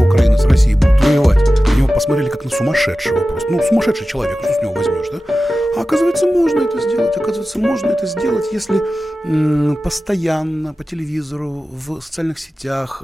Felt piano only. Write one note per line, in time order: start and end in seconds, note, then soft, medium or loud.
0.00 0.16 A#4 medium
0.17 0.37 D5 loud
0.39 0.59 A4 medium
0.83 1.02 C#5 medium
1.03 1.33 D5 medium
1.36 1.45 A#4 medium
1.47 1.66 A4 medium
1.89 2.08 D5 loud
2.09 2.29 A4 medium
2.52 2.72 C#5 medium
2.73 3.03 D5 medium
3.05 3.15 A#4 medium
3.16 3.36 A4 medium
3.37 3.57 A#4 medium
3.58 3.78 D5 loud
3.80 4.00 A4 medium
4.23 4.42 C#5 medium
4.43 4.73 D5 medium
4.76 4.85 A#4 medium
4.86 5.06 A4 medium
5.29 5.48 D5 loud
5.50 5.70 A#4 medium
5.92 6.12 C#5 medium
6.14 6.44 D5 medium
6.46 6.56 A#4 medium
6.56 6.76 A4 medium
6.77 6.97 A#4 medium
6.98 7.18 D5 loud
7.20 7.40 A4 medium
7.64 7.83 C#5 medium
7.83 8.14 D5 medium
8.17 8.26 A#4 medium
8.28 8.47 A4 medium
8.69 9.93 A4 medium